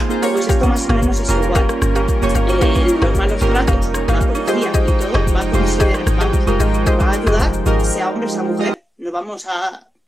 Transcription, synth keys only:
Already playing: A#3 D#4 F4 G#4 C5
0.09 A#3 D#4 F4 G#4 C5
0.22 A#3 C#4 F4 G4 C#5
1.28 A#3 C#4 F4 G4 A#4
2.22 A#3 C#4 F4 G4 C#5
2.61 A#3 C#4 F4 G4 C#5
3.41 A#3 C#4 F4 G4 A#4
3.95 F4 C#5
4.09 F5
4.35 F4 C#5
4.47 G3 D#4 F4 G4 C5
4.53 G#3
5.53 G3 D#4 F4 G4 C5
5.60 G#3
6.47 G#3 D#4 F4 G4 A#4
6.86 G#3 D#4 F4 G4 C5
7.66 G#3 D#4 F4 G4 A#4
8.59 G#3 D#4 F4 G4 D#5

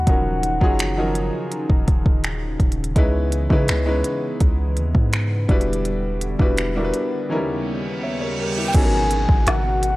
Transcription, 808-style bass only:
0.07 D#1
0.61 F#1
1.70 D#1
2.60 D#1
2.96 C#2
3.50 C#3
3.69 C#2
4.41 C#2
4.77 D#2
4.95 G#2
5.49 E1
6.40 E1
8.75 G#1
9.29 G#1
9.47 G#1

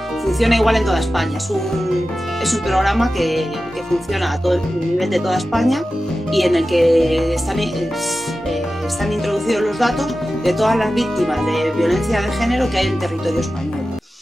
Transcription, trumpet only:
Already playing: G4
0.27 F4
0.64 E4
0.82 E4
2.10 A4
2.82 G4
3.18 F4
3.55 G4
3.73 F4
7.93 A#4
8.65 G4
8.83 F4
9.19 D#4
10.46 G4
10.83 B4
11.19 G#4
11.56 A#4
11.93 G#4
12.29 G4
12.47 G4

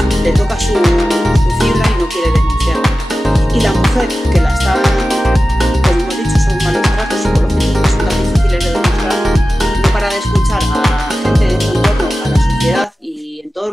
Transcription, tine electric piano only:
Already playing: G#3 C4 D#4 G4 A#4
0.75 G#3 D#4 F4 G4 A#4
1.10 G#3 D#4 F4 G4 A#4
1.25 G#3 D#4 F4 G4 A#4
1.60 G#3 D#4 F4 G4 A#4
2.75 A#3 C#4 D#4 G#4 C5
3.10 A#3 C#4 D#4 G#4 D#5
3.25 A#3 C#4 D#4 G#4 C5
3.74 A#3 C#4 D#4 G#4 C5
4.75 A#3 C4 D#4 G4 C5
5.10 A#3 C4 D#4 G4 C5
5.25 A#3 C4 D#4 G4 C5
5.60 A#3 C4 D#4 G4 C5
6.75 G#3 C4 D#4 G4 A#4
7.10 G#3 C4 D#4 G4 D#5
7.25 G3 G#3 C4 D#4 A#4
7.74 G#3 C4 D#4 G4 A#4
8.75 G#3 D#4 F4 G4 A#4
9.10 G#3 D#4 F4 G4 A#4
9.25 G#3 D#4 F4 G4 A#4
9.60 G#3 D#4 F4 G4 A#4
10.75 A#3 C#4 D#4 G#4 C5
11.10 A#3 C#4 D#4 G#4 D#5
11.25 A#3 C#4 D#4 G#4 C5
11.74 A#3 C#4 D#4 G#4 C5
12.75 A#3 C4 D#4 G4 C5

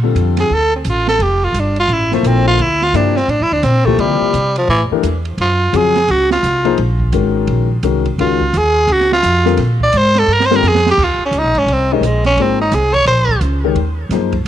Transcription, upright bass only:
Already playing: A#2
0.15 F2
0.50 D2
0.85 A1
1.19 F1
1.52 G1
1.88 A1
2.23 A#1
2.58 D2
2.93 G2
3.28 A2
3.40 F2
3.51 D2
3.63 A#2
3.98 D3
4.21 muted upright bass stroke
4.33 C3
4.68 A2
4.91 muted upright bass stroke
5.03 E2
5.38 F#2
5.73 F2
6.08 C#2
6.43 C2
6.78 A#1
7.13 G#1
7.47 A#1
7.83 C2
8.18 C#2
8.53 D#2
8.87 C#2
9.23 F2
9.58 A#2
9.93 G#2
10.27 G2
10.62 F2
10.97 D#2
11.19 muted upright bass stroke
11.31 C#2
11.44 A#1
11.55 G#1
11.66 C2
12.01 A#1
12.37 G#1
12.72 C2
13.05 A#1
13.41 C#2
13.75 D#2
14.09 F#2

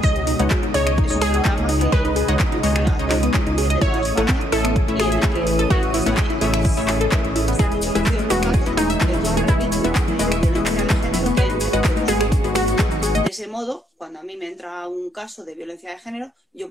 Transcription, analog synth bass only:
0.04 C#2
0.39 C#2
0.74 C#2
1.10 C#2
1.58 C#2
1.92 C#2
2.28 C#2
2.63 C#2
2.99 C#2
3.46 C#2
3.81 A1
4.17 A1
4.52 A1
4.88 A1
5.35 A1
5.70 A1
6.06 A1
6.41 A1
6.77 A1
7.24 A1
7.59 E1
7.95 E1
8.30 E1
8.66 E1
9.13 E1
9.48 E1
9.84 E1
10.19 E1
10.55 E1
11.02 E1
11.37 G#1
11.73 G#1
12.08 G#1
12.44 G#1
12.91 G#1

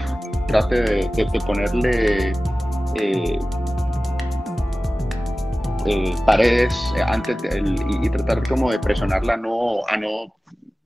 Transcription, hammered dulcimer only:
Already playing: F3 A3 C4 F4
0.22 F3
0.34 F3
0.49 A3
0.61 C4
0.87 F4
1.02 F3
1.28 F3
1.40 F3
1.55 A3
1.67 C4
1.93 F4
2.07 F3
2.34 F3
2.46 F3
2.61 A3
2.72 C4
2.99 F4
3.13 F3
3.40 F3
3.52 F3
3.66 A3
3.78 F3
3.93 C5
4.04 F3
4.20 C4
4.46 F4
4.58 E3
4.73 G3
4.85 B3
5.11 E4
5.26 E4
5.53 E3
5.64 E3
5.79 G3
5.91 B3
6.17 E4
6.33 E4
6.59 E3
6.71 E3
6.85 G3
6.97 B3
7.24 E4
7.39 E4
7.65 E3
7.77 E3
7.92 G3
8.04 B3
8.30 E4
8.45 E4
8.72 E3
8.83 D3
8.98 G3
9.10 A3

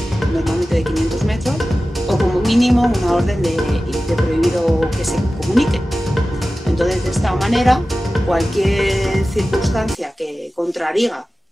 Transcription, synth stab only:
Already playing: D4 F4 G4 A#4
0.36 D4 F4 G4 A#4
0.71 D4 F4 G4 A#4
1.11 D4 F4 G4 A#4
1.60 D4 F4 G4 A#4
1.95 D4 F4 G4 A#4
2.34 D4 F4 G4 A#4
2.70 D4 F4 G4 A#4
3.09 D4 F4 G4 A#4
3.58 D4 F4 G4 A#4
3.94 D4 F4 G4 A#4
4.33 D4 F4 G4 A#4
4.68 D4 F4 G4 A#4
5.07 D4 F4 G4 A#4
5.57 D4 F4 G4 A#4
5.92 D4 F4 G4 A#4
6.31 D4 F4 G4 A#4
6.66 D4 F4 G4 A#4
7.06 D4 F4 G4 A#4
7.30 D4 F4 G4 A#4
7.90 D4 F4 G4 A#4
8.30 D4 F4 G4 A#4
8.65 D4 F4 G4 A#4
9.04 D4 F4 G4 A#4
9.54 D4 F4 G4 A#4
9.89 D4 F4 G4 A#4

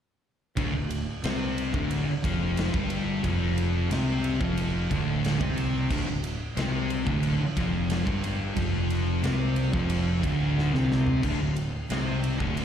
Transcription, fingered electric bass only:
0.58 D1
0.75 D1
1.25 C2
1.74 D1
2.08 muted fingered electric bass stroke
2.25 F1
2.74 G1
3.24 F1
3.91 C2
4.41 F1
4.91 D1
5.41 C2
5.91 D1
6.08 D1
6.57 C2
7.07 D1
7.41 muted fingered electric bass stroke
7.57 F1
8.07 G1
8.57 F1
9.25 C2
9.74 F1
10.24 D1
10.74 C2
11.24 D1
11.40 D1
11.90 C2
12.41 D1

